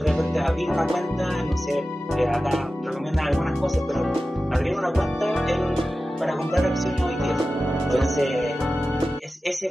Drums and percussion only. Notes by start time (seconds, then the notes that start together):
0.07 kick, crash
0.47 kick, closed hi-hat
0.72 snare
0.88 snare, closed hi-hat
1.30 closed hi-hat
1.52 kick
1.70 closed hi-hat
2.11 closed hi-hat
2.33 closed hi-hat
2.51 snare, closed hi-hat
2.92 closed hi-hat
3.14 kick, snare
3.33 kick, closed hi-hat
3.55 closed hi-hat
3.73 kick, closed hi-hat
4.14 snare, closed hi-hat
4.55 kick, closed hi-hat
4.95 kick, closed hi-hat
5.36 closed hi-hat
5.76 snare, closed hi-hat
6.17 closed hi-hat
6.40 snare
6.57 kick, closed hi-hat
6.97 kick, closed hi-hat
7.38 snare, closed hi-hat
7.80 closed hi-hat
8.01 kick
8.19 closed hi-hat
8.60 closed hi-hat
8.83 closed hi-hat
9.00 snare, closed hi-hat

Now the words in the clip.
repente abrir una cuenta, no sé, eh, acá recomiendan algunas cosas, pero abrir una cuenta para comprar acciones o ETFs. Entonces, ese